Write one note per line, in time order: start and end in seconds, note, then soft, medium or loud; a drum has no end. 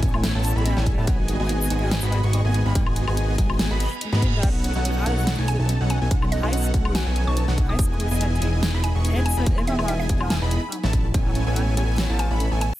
0.02 0.33 A1 loud
0.02 0.32 B3 loud
0.02 0.10 C#4 medium
0.02 0.32 E4 medium
0.02 0.32 A4 medium
0.02 0.32 C#5 medium
0.02 0.32 G#5 loud
0.02 kick medium
0.02 closed hi-hat medium
0.14 0.18 E4 medium
0.14 high woodblock medium
0.24 0.29 C#4 loud
0.24 snare loud
0.24 closed hi-hat medium
0.35 0.54 A1 loud
0.35 0.54 B3 loud
0.35 0.54 E4 medium
0.35 0.38 E4 loud
0.35 0.54 A4 medium
0.35 0.54 C#5 medium
0.35 0.54 A5 loud
0.45 0.50 C#4 medium
0.45 closed hi-hat medium
0.56 0.74 A1 loud
0.56 0.74 B3 medium
0.56 0.58 E4 medium
0.56 0.74 E4 medium
0.56 0.74 A4 medium
0.56 0.74 C#5 medium
0.56 0.74 B5 loud
0.56 0.74 B5 medium
0.66 0.71 C#4 loud
0.66 closed hi-hat medium
0.77 0.96 A1 loud
0.77 0.95 B3 medium
0.77 0.95 E4 medium
0.77 0.95 A4 medium
0.77 0.81 B4 medium
0.77 0.95 C#5 medium
0.77 0.95 G#5 loud
0.77 snare soft
0.86 0.93 C#4 medium
0.86 kick medium
0.86 closed hi-hat medium
0.98 1.09 A2 loud
0.98 1.05 B3 loud
0.98 1.05 E4 medium
0.98 1.02 E4 medium
0.98 1.05 A4 medium
0.98 1.05 C#5 medium
0.98 1.05 A5 loud
1.07 1.37 G#1 medium
1.07 1.37 B3 medium
1.07 1.13 D#4 loud
1.07 1.37 F#4 medium
1.07 1.37 G#4 medium
1.07 1.37 D#5 medium
1.07 1.37 G#5 medium
1.07 kick loud
1.07 closed hi-hat medium
1.19 1.21 F#4 loud
1.28 1.34 D#4 medium
1.28 closed hi-hat medium
1.40 1.68 G#1 loud
1.40 1.68 B3 loud
1.40 1.68 F#4 medium
1.40 1.42 F#4 medium
1.40 1.68 G#4 medium
1.40 1.68 D#5 medium
1.40 1.68 G#5 loud
1.49 1.54 D#4 loud
1.49 closed hi-hat medium
1.61 1.65 D#5 medium
1.70 2.00 G#1 loud
1.70 2.00 B3 loud
1.70 1.77 D#4 medium
1.70 2.00 F#4 medium
1.70 2.00 G#4 medium
1.70 2.00 D#5 medium
1.70 2.00 G#5 loud
1.70 closed hi-hat medium
1.82 1.86 F#4 medium
1.91 1.96 D#4 loud
1.91 snare loud
1.91 closed hi-hat medium
2.02 2.21 G#1 loud
2.02 2.21 B3 loud
2.02 2.21 F#4 medium
2.02 2.05 F#4 loud
2.02 2.21 G#4 medium
2.02 2.21 D#5 medium
2.02 2.21 B5 loud
2.12 2.18 D#4 medium
2.12 closed hi-hat medium
2.23 2.42 G#1 loud
2.23 2.42 B3 medium
2.23 2.42 F#4 medium
2.23 2.26 F#4 medium
2.23 2.42 G#4 medium
2.23 2.42 D#5 medium
2.23 2.42 C#6 medium
2.23 2.42 C#6 loud
2.33 2.38 D#4 loud
2.33 closed hi-hat medium
2.45 2.63 G#1 loud
2.45 2.63 B3 medium
2.45 2.63 F#4 medium
2.45 2.63 G#4 medium
2.45 2.63 D#5 medium
2.45 2.49 D#5 medium
2.45 2.63 G#5 loud
2.54 2.62 D#4 medium
2.54 closed hi-hat medium
2.65 2.73 G#1 loud
2.65 2.73 B3 loud
2.65 2.73 F#4 medium
2.65 2.70 F#4 medium
2.65 2.73 G#4 medium
2.65 2.73 D#5 loud
2.65 2.73 B5 loud
2.75 3.05 G#1 loud
2.75 3.05 B3 medium
2.75 2.80 D#4 loud
2.75 3.05 F#4 medium
2.75 3.05 G#4 medium
2.75 3.05 D#5 medium
2.75 3.05 G#5 medium
2.75 kick loud
2.75 closed hi-hat medium
2.86 2.89 F#4 loud
2.86 high woodblock medium
2.96 3.01 D#4 medium
2.96 closed hi-hat medium
3.07 3.36 G#1 loud
3.07 3.36 B3 loud
3.07 3.36 F#4 loud
3.07 3.10 F#4 medium
3.07 3.36 G#4 medium
3.07 3.36 D#5 medium
3.07 3.36 G#5 loud
3.07 high woodblock medium
3.17 3.22 D#4 loud
3.17 closed hi-hat medium
3.29 3.33 D#5 medium
3.38 3.68 G#1 loud
3.38 3.68 B3 loud
3.38 3.68 F#4 medium
3.38 3.68 G#4 medium
3.38 3.68 D#5 medium
3.38 3.68 G#5 loud
3.38 kick medium
3.38 closed hi-hat medium
3.50 3.54 F#4 medium
3.50 high woodblock medium
3.59 3.64 D#4 loud
3.59 snare loud
3.59 closed hi-hat medium
3.59 reverse cymbal medium
3.70 3.87 G#1 loud
3.70 3.89 B3 loud
3.70 3.73 F#4 loud
3.70 3.89 F#4 medium
3.70 3.89 G#4 medium
3.70 3.89 D#5 medium
3.70 3.89 B5 loud
3.80 3.85 D#5 medium
3.80 closed hi-hat medium
3.91 3.98 B4 medium
4.01 4.06 D#5 medium
4.01 closed hi-hat medium
4.12 4.41 G#2 loud
4.12 4.35 B3 medium
4.12 4.35 F#4 medium
4.12 4.17 G#4 loud
4.12 4.35 G#4 medium
4.12 4.35 D#5 medium
4.12 4.35 B5 medium
4.12 snare soft
4.22 4.27 F#4 medium
4.22 kick medium
4.22 closed hi-hat medium
4.33 4.38 B4 medium
4.43 4.73 B1 loud
4.43 4.73 B3 medium
4.43 4.48 C#4 loud
4.43 4.73 D#4 medium
4.43 4.73 A4 medium
4.43 4.73 C#5 medium
4.43 4.73 F#5 medium
4.43 kick loud
4.43 closed hi-hat medium
4.43 crash medium
4.54 4.57 D#4 loud
4.64 4.69 C#4 medium
4.64 closed hi-hat medium
4.75 5.04 B1 loud
4.75 5.04 B3 loud
4.75 5.04 D#4 medium
4.75 4.78 D#4 medium
4.75 5.04 A4 loud
4.75 5.04 C#5 medium
4.75 5.04 F#5 loud
4.85 4.90 C#4 loud
4.85 closed hi-hat medium
4.96 5.01 B4 medium
5.06 5.36 B1 loud
5.06 5.36 B3 medium
5.06 5.13 C#4 medium
5.06 5.36 D#4 medium
5.06 5.36 A4 medium
5.06 5.36 C#5 medium
5.06 5.36 F#5 loud
5.06 closed hi-hat medium
5.17 5.22 D#4 medium
5.27 5.32 C#4 loud
5.27 snare loud
5.27 closed hi-hat medium
5.38 5.57 B1 loud
5.38 5.57 B3 loud
5.38 5.41 D#4 loud
5.38 5.57 D#4 medium
5.38 5.57 A4 medium
5.38 5.57 C#5 medium
5.38 5.57 G#5 loud
5.48 5.53 C#4 medium
5.48 5.64 G#5 medium
5.48 closed hi-hat medium
5.59 5.78 B1 loud
5.59 5.78 B3 medium
5.59 5.62 D#4 medium
5.59 5.78 D#4 medium
5.59 5.78 A4 medium
5.59 5.78 C#5 medium
5.59 5.78 A5 medium
5.69 5.74 C#4 loud
5.69 closed hi-hat medium
5.80 5.99 B1 loud
5.80 5.99 B3 medium
5.80 5.99 D#4 medium
5.80 5.99 A4 medium
5.80 5.85 B4 medium
5.80 5.99 C#5 medium
5.80 5.99 F#5 loud
5.90 5.97 C#4 medium
5.90 6.06 G#5 medium
5.90 closed hi-hat medium
6.01 6.09 B1 loud
6.01 6.09 B3 loud
6.01 6.06 D#4 medium
6.01 6.09 D#4 medium
6.01 6.09 A4 medium
6.01 6.09 C#5 medium
6.01 6.09 G#5 loud
6.11 6.41 B1 loud
6.11 6.41 B3 medium
6.11 6.16 C#4 loud
6.11 6.41 D#4 medium
6.11 6.41 A4 medium
6.11 6.41 C#5 medium
6.11 6.41 F#5 medium
6.11 kick loud
6.11 closed hi-hat medium
6.22 6.25 D#4 loud
6.22 high woodblock medium
6.32 6.37 C#4 medium
6.32 6.91 D#5 medium
6.32 closed hi-hat medium
6.43 6.72 B1 loud
6.43 6.72 B3 loud
6.43 6.46 D#4 medium
6.43 6.72 D#4 medium
6.43 6.72 A4 medium
6.43 6.72 C#5 medium
6.43 6.72 F#5 loud
6.43 high woodblock medium
6.53 6.58 C#4 loud
6.53 closed hi-hat medium
6.64 6.69 B4 medium
6.74 7.04 B1 loud
6.74 7.04 B3 loud
6.74 6.81 C#4 medium
6.74 7.04 D#4 medium
6.74 7.04 A4 medium
6.74 7.04 C#5 medium
6.74 7.03 F#5 loud
6.74 7.04 F#5 loud
6.74 kick medium
6.74 closed hi-hat medium
6.85 6.90 D#4 medium
6.85 high woodblock medium
6.95 7.00 C#4 loud
6.95 7.25 G#5 medium
6.95 snare loud
6.95 closed hi-hat medium
7.06 7.25 B1 loud
7.06 7.25 B3 loud
7.06 7.09 D#4 loud
7.06 7.25 D#4 medium
7.06 7.25 A4 medium
7.06 7.25 C#5 medium
7.06 7.25 G#5 loud
7.16 7.21 C#4 medium
7.16 closed hi-hat medium
7.27 7.46 B1 loud
7.27 7.46 B3 medium
7.27 7.30 D#4 medium
7.27 7.46 D#4 medium
7.27 7.46 A4 medium
7.27 7.46 C#5 medium
7.27 7.45 A5 medium
7.27 7.42 C#6 medium
7.37 7.42 C#4 loud
7.37 closed hi-hat medium
7.48 7.67 B1 loud
7.48 7.66 B3 medium
7.48 7.66 D#4 medium
7.48 7.66 A4 medium
7.48 7.52 B4 medium
7.48 7.66 C#5 medium
7.48 7.66 F#5 loud
7.48 7.67 F#5 loud
7.48 snare soft
7.58 7.65 C#4 medium
7.58 kick medium
7.58 closed hi-hat medium
7.69 7.77 B1 medium
7.69 7.77 B3 loud
7.69 7.76 D#4 medium
7.69 7.73 D#4 medium
7.69 7.76 A4 medium
7.69 7.76 C#5 medium
7.69 7.76 G#5 loud
7.69 7.83 D#6 medium
7.79 8.09 E1 loud
7.79 8.08 B3 medium
7.79 8.08 E4 medium
7.79 8.08 G#4 medium
7.79 8.08 D#5 medium
7.79 8.08 G#5 medium
7.79 kick loud
7.79 closed hi-hat medium
7.90 7.93 E4 loud
8.00 8.05 D#4 medium
8.00 closed hi-hat medium
8.11 8.40 E1 loud
8.11 8.39 B3 loud
8.11 8.14 E4 medium
8.11 8.39 E4 medium
8.11 8.39 G#4 medium
8.11 8.39 D#5 loud
8.11 8.39 G#5 loud
8.21 8.26 D#4 loud
8.21 closed hi-hat medium
8.32 8.36 D#5 medium
8.41 8.72 E1 loud
8.41 8.71 B3 loud
8.41 8.49 D#4 medium
8.41 8.71 E4 medium
8.41 8.71 G#4 medium
8.41 8.71 D#5 medium
8.41 8.71 G#5 loud
8.41 closed hi-hat medium
8.53 8.57 E4 medium
8.63 8.68 D#4 loud
8.63 snare loud
8.63 closed hi-hat medium
8.74 8.93 E1 loud
8.74 8.93 B3 loud
8.74 8.93 E4 medium
8.74 8.77 E4 loud
8.74 8.93 G#4 medium
8.74 8.93 D#5 medium
8.74 8.93 B5 loud
8.84 8.89 D#4 medium
8.84 9.00 G#5 medium
8.84 closed hi-hat medium
8.95 9.14 E1 loud
8.95 9.13 B3 medium
8.95 9.13 E4 medium
8.95 8.98 E4 medium
8.95 9.13 G#4 medium
8.95 9.13 D#5 medium
8.95 9.13 C#6 medium
9.05 9.10 D#4 loud
9.05 closed hi-hat medium
9.16 9.35 E1 loud
9.16 9.34 B3 medium
9.16 9.34 E4 medium
9.16 9.34 G#4 medium
9.16 9.34 D#5 medium
9.16 9.20 D#5 medium
9.16 9.34 G#5 loud
9.26 9.33 D#4 medium
9.26 9.42 G#5 medium
9.26 closed hi-hat medium
9.37 9.45 E1 medium
9.37 9.44 B3 loud
9.37 9.44 E4 medium
9.37 9.41 E4 medium
9.37 9.44 G#4 medium
9.37 9.44 D#5 medium
9.37 9.44 B5 loud
9.46 9.77 E1 loud
9.46 9.76 B3 medium
9.46 9.52 D#4 loud
9.46 9.76 E4 medium
9.46 9.76 G#4 medium
9.46 9.76 D#5 medium
9.46 9.76 G#5 medium
9.46 kick loud
9.46 closed hi-hat medium
9.58 9.60 E4 loud
9.58 high woodblock medium
9.67 9.73 D#4 medium
9.67 9.87 E5 medium
9.67 closed hi-hat medium
9.79 10.08 E1 loud
9.79 10.07 B3 loud
9.79 10.07 E4 loud
9.79 9.82 E4 medium
9.79 10.07 G#4 medium
9.79 10.07 D#5 medium
9.79 10.07 G#5 loud
9.79 high woodblock medium
9.88 9.94 D#4 loud
9.88 9.96 E5 medium
9.88 closed hi-hat medium
9.99 10.04 D#5 medium
9.99 10.06 E5 medium
10.09 10.40 E1 loud
10.09 10.39 B3 loud
10.09 10.17 D#4 medium
10.09 10.39 E4 medium
10.09 10.39 G#4 medium
10.09 10.39 D#5 medium
10.09 10.39 G#5 loud
10.09 kick medium
10.09 closed hi-hat medium
10.21 10.25 E4 medium
10.21 10.27 G#5 medium
10.21 high woodblock medium
10.30 10.36 D#4 loud
10.30 10.38 G#5 medium
10.30 snare loud
10.30 closed hi-hat medium
10.42 10.58 E1 loud
10.42 10.61 B3 loud
10.42 10.44 E4 loud
10.42 10.61 E4 medium
10.42 10.61 G#4 medium
10.42 10.61 D#5 medium
10.42 10.61 B5 loud
10.51 10.57 D#4 medium
10.51 closed hi-hat medium
10.63 10.65 E4 medium
10.72 10.78 D#4 loud
10.72 closed hi-hat medium
10.84 11.12 A1 loud
10.84 11.06 B3 medium
10.84 11.06 E4 medium
10.84 11.06 A4 medium
10.84 11.06 C#5 medium
10.84 11.06 A5 medium
10.84 snare soft
10.93 11.01 C#4 medium
10.93 kick medium
10.93 closed hi-hat medium
11.05 11.09 E4 medium
11.14 11.44 A1 loud
11.14 11.44 B3 medium
11.14 11.20 C#4 loud
11.14 11.44 E4 medium
11.14 11.44 A4 medium
11.14 11.44 C#5 medium
11.14 11.44 G#5 medium
11.14 kick loud
11.14 closed hi-hat medium
11.26 11.28 E4 loud
11.35 11.40 C#4 medium
11.35 closed hi-hat medium
11.46 11.75 A1 loud
11.46 11.75 B3 loud
11.46 11.75 E4 loud
11.46 11.75 A4 medium
11.46 11.75 C#5 medium
11.46 11.75 G#5 loud
11.56 11.61 C#4 loud
11.56 closed hi-hat medium
11.68 11.72 B4 medium
11.77 12.07 A1 loud
11.77 12.07 B3 loud
11.77 11.84 C#4 medium
11.77 12.07 E4 medium
11.77 12.07 A4 medium
11.77 12.07 C#5 medium
11.77 12.07 G#5 loud
11.77 closed hi-hat medium
11.89 11.91 E4 medium
11.98 12.03 C#4 loud
11.98 snare loud
11.98 closed hi-hat medium
12.09 12.28 A1 loud
12.09 12.28 B3 loud
12.09 12.28 E4 medium
12.09 12.12 E4 loud
12.09 12.28 A4 medium
12.09 12.28 C#5 medium
12.09 12.28 A5 loud
12.19 12.24 C#4 medium
12.19 12.35 G#5 medium
12.19 closed hi-hat medium
12.30 12.49 A1 loud
12.30 12.49 B3 medium
12.30 12.49 E4 medium
12.30 12.33 E4 medium
12.30 12.49 A4 medium
12.30 12.49 C#5 medium
12.30 12.49 B5 loud
12.40 12.45 C#4 loud
12.40 closed hi-hat medium
12.51 12.70 A1 loud
12.51 12.70 B3 medium
12.51 12.70 E4 medium
12.51 12.70 A4 medium
12.51 12.56 B4 medium
12.51 12.70 C#5 medium
12.51 12.70 G#5 loud
12.61 12.68 C#4 medium
12.61 12.73 G#5 medium
12.61 closed hi-hat medium